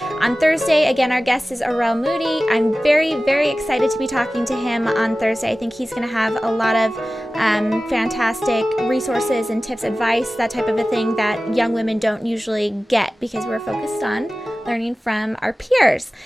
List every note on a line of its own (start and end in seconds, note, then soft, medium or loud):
0.00 0.59 C#3 medium
0.00 0.58 E3 medium
0.00 0.61 G#3 soft
0.10 0.28 G#4 medium
0.26 0.60 B4 loud
0.57 2.70 F#2 medium
0.57 2.71 F#3 medium
0.61 2.73 A3 medium
0.61 1.66 C#5 medium
1.70 2.05 D#5 medium
2.06 2.24 C#5 loud
2.25 2.43 B4 medium
2.40 3.09 A4 medium
2.73 4.10 F2 medium
2.73 4.11 B3 medium
2.73 4.11 C#4 medium
3.11 3.29 G#4 loud
3.30 3.44 F#4 medium
3.45 3.79 G#4 medium
3.79 4.14 A4 loud
4.13 4.84 F#2 medium
4.13 4.84 A3 medium
4.13 4.86 C#4 medium
4.17 4.34 B4 loud
4.35 4.51 C#5 loud
4.52 4.86 G#4 loud
4.83 6.93 A2 medium
4.83 6.94 F#3 medium
4.87 6.95 C#4 medium
4.87 5.90 A4 medium
5.92 6.26 B4 loud
6.28 6.46 A4 loud
6.47 6.64 G#4 medium
6.63 7.32 F#4 loud
6.95 9.08 A2 medium
6.95 9.09 B3 medium
6.95 7.53 D#4 medium
7.35 7.52 E4 medium
7.54 7.71 D#4 medium
7.72 8.05 E4 medium
8.06 8.40 F#4 medium
8.42 8.60 G#4 loud
8.61 8.79 A4 medium
8.78 9.13 F#4 loud
9.11 9.80 G#2 medium
9.11 9.82 B3 medium
9.11 9.83 E4 medium
9.15 10.18 G#4 loud
9.81 10.53 A2 medium
9.81 10.55 A3 medium
9.81 10.56 F#4 soft
10.22 10.58 B4 medium
10.54 11.33 B2 medium
10.54 11.33 A3 medium
10.54 10.95 D#4 medium
10.58 10.77 A4 medium
10.78 10.97 G#4 medium
10.95 11.35 F#4 medium
11.32 13.66 E3 medium
11.32 13.68 G#3 medium
11.32 13.70 B3 medium
11.36 12.94 E4 medium
13.36 13.72 F#4 medium
13.67 14.74 C#3 medium
13.67 14.74 G#3 medium
13.71 14.74 E4 soft
13.71 14.27 G#4 medium
14.29 14.48 F#4 medium
14.46 14.65 A4 medium
14.65 14.74 G#4 medium